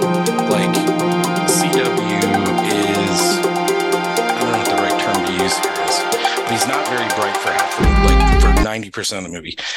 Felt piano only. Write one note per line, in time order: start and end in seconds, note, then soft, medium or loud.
0.03 0.17 F3 medium
0.27 0.50 A#3 medium
0.51 0.74 F3 medium
0.76 0.90 D#4 medium
1.00 1.14 F3 medium
1.24 1.48 F4 medium
1.49 1.72 F3 medium
1.74 1.97 G4 medium
1.98 2.12 F3 medium
2.22 2.45 A#3 medium
2.46 2.70 F3 medium
2.71 2.85 D#4 medium
2.95 3.09 F3 medium
3.20 3.43 F4 medium
3.44 3.67 F3 medium
3.68 3.91 G4 medium
3.92 4.07 F3 medium
4.17 4.40 A#3 medium
4.41 4.65 F3 medium
4.66 4.80 D#4 medium
4.91 5.05 F3 medium
5.15 5.38 F4 medium
5.40 5.63 F3 medium
5.64 5.87 G4 medium
5.87 6.02 F3 medium
6.13 6.36 A#3 medium
6.37 6.60 F3 medium
6.61 6.75 D#4 medium
6.86 7.00 F3 medium
7.10 7.33 F3 medium
7.34 7.57 G3 medium
7.59 7.82 F3 medium
7.83 8.06 G3 medium
8.08 8.22 C4 medium
8.32 8.55 G3 medium
8.57 8.63 D#4 loud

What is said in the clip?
Like CW is I don't know what the right term to use here is, but he's not very bright for half the like for ninety percent of the movie.